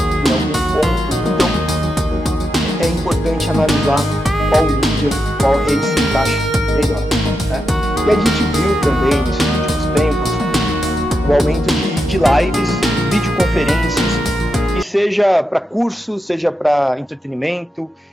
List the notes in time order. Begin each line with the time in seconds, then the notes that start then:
Already playing: D#2 D#3 F#3 A#3 D#4 F#4 G#4 A#4
0.11 F#3, tambourine
0.25 D#2 D#3, snare, closed hi-hat, tambourine
0.40 F#3 A#3 D#4 F#4 A#4, tambourine
0.54 D#2 A#3 F#4, kick, open hi-hat, tambourine
0.68 F#3, tambourine
0.83 A#1 D#3 A#3 D#4 F4 F#4 G#4 A#4, kick, closed hi-hat, tambourine
0.97 F#3, tambourine
1.11 A#1 D#4 F#4, closed hi-hat, tambourine
1.26 F#3 A#3 D#4 F#4 A#4, mid tom, tambourine
1.40 A#1 D#3, snare, closed hi-hat, tambourine
1.54 D#2 F#3, tambourine
1.68 D#2 A#3 D#4 F#4 A#4, open hi-hat, tambourine
1.83 F#3, tambourine
1.97 D#2 D#3, kick, closed hi-hat, tambourine
2.11 F#3 A#3 D#4 F#4 A#4
2.25 D#2 F#4, kick, closed hi-hat, tambourine
2.40 F#3, tambourine
2.54 D#2 D#3, snare, closed hi-hat, tambourine
2.68 F#3 A#3 D#4 F#4 A#4, mid tom, tambourine
2.83 D#2 A#3, kick, open hi-hat, tambourine
2.97 F#3, tambourine
3.11 G#1 D#3 B3 D#4 G#4 A#4, kick, closed hi-hat, tambourine
3.25 G#3, tambourine
3.40 G#1 D#4, closed hi-hat, tambourine
3.54 G#3 B3 D#4 G#4 A#4, mid tom, tambourine
3.68 G#1 D#3 D#4, snare, closed hi-hat, tambourine
3.83 G#1 G#3, tambourine
3.97 G#1 A#3 B3 D#4 G#4 A#4, open hi-hat, tambourine
4.11 G#3, tambourine
4.25 G#1 D#3 G#4, kick, closed hi-hat, tambourine
4.40 G#3 B3 D#4 G#4 D#5
4.54 G#1 D#4, kick, closed hi-hat, tambourine
4.68 G#3, tambourine
4.82 G#1 D#3, snare, closed hi-hat, tambourine
4.97 G#3 B3 D#4 G#4 A#4, tambourine
5.11 G#1 A#3 F#4, kick, open hi-hat, tambourine
5.25 G#3, tambourine
5.40 G#2 D#3 B3 D#4 G#4 A#4, kick, closed hi-hat, tambourine
5.54 G#3, tambourine
5.68 G#2 D#4 A#4, closed hi-hat, tambourine
5.83 G#3 B3 D#4 G#4 A#4, mid tom, tambourine
5.97 D#2 D#3, snare, closed hi-hat, tambourine
6.11 G#1 G#3, tambourine
6.25 G#1 A#3 B3 D#4 G#4 A#4, open hi-hat, tambourine
6.40 G#3, tambourine
6.54 G#1 D#3, kick, closed hi-hat, tambourine
6.68 G#3 B3 D#4 G#4 D#5, tambourine
6.82 G#1 A#3, kick, closed hi-hat, tambourine
6.97 B3, tambourine
7.11 G#1 A#3, snare, closed hi-hat, tambourine
7.25 B3 D#4 G#4 A#4, mid tom, tambourine
7.40 G#1 D#3, kick, open hi-hat, tambourine
7.54 G#3, tambourine
7.68 D#2 D#3 F#3 A#3 D#4 F#4 A#4, kick, closed hi-hat, tambourine
7.83 F#3, tambourine
7.97 D#2 F#4 G#4, closed hi-hat, tambourine
8.11 F#3 A#3 D#4 F#4 A#4, mid tom, tambourine
8.25 D#2 D#3 A#4, snare, closed hi-hat, tambourine
8.40 D#2 F#3, tambourine
8.54 D#2 A#3 D#4 F#4 G#4 A#4, open hi-hat, tambourine
8.68 F#3, tambourine
8.83 D#2 D#3 F#4, kick, closed hi-hat, tambourine
8.97 F#3 A#3 D#4 F#4 A#4
9.11 D#2 D4 F#4, kick, closed hi-hat, tambourine
9.25 F#3, tambourine
9.40 D#2 D#3 D#4, snare, closed hi-hat, tambourine
9.54 F#3 A#3 D#4 F#4 A#4, tambourine
9.68 D#2 A#3, kick, open hi-hat, tambourine
9.83 F#3, tambourine
9.97 A#1 D#3 A#3 D#4 F#4 A#4, kick, closed hi-hat, tambourine
10.11 F#3, tambourine
10.25 A#1 F#4, closed hi-hat, tambourine
10.40 F#3 A#3 D#4 F#4 A#4, mid tom, tambourine
10.54 A#1 D#3, snare, closed hi-hat, tambourine
10.68 D#2 F#3, tambourine
10.82 D#2 A#3 D#4 F#4 A#4, open hi-hat, tambourine
10.97 F#3, tambourine
11.11 D#2 D#3, kick, closed hi-hat, tambourine
11.25 F#3 A#3 D#4 F#4 A#4
11.40 D#2 F#4, kick, closed hi-hat, tambourine
11.54 F#3, tambourine
11.68 D#2 D#3, snare, closed hi-hat, tambourine
11.82 F#3 A#3 D#4 F#4 A#4, mid tom, tambourine
11.97 D#2 A#3, kick, open hi-hat, tambourine
12.11 F#3, tambourine
12.25 A#1 D3 G#3 A#3 D4 F4 G#4, kick, closed hi-hat, tambourine
12.40 F3, tambourine
12.54 A#1 D4 G#4, closed hi-hat, tambourine
12.68 F3 A#3 D4 F4 G#4, mid tom, tambourine
12.83 A#1 D3 A#4, snare, closed hi-hat, tambourine
12.97 A#1 F3, tambourine
13.11 A#1 G#3 A#3 D4 F4 G#4, open hi-hat, tambourine
13.26 F3, tambourine
13.40 A#1 D3 A#4, kick, closed hi-hat, tambourine
13.54 F3 A#3 D4 F4 D5
13.68 A#1 D4 B4, kick, closed hi-hat, tambourine
13.83 F3, tambourine
13.97 A#1 D3 A#4, snare, closed hi-hat, tambourine
14.11 F3 A#3 D4 F4 G#4, tambourine
14.25 A#1 G#3, kick, open hi-hat, tambourine
14.40 F3, tambourine
14.54 A#2 D3 A#3 D4 F4 G#4, kick, closed hi-hat, tambourine
14.68 F3, tambourine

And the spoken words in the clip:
em algum ponto. Então é importante analisar qual mídia, qual rede se encaixa melhor. Né? E a gente viu também nesses últimos tempos o aumento de, de lives, videoconferências, e seja para cursos, seja para entretenimento,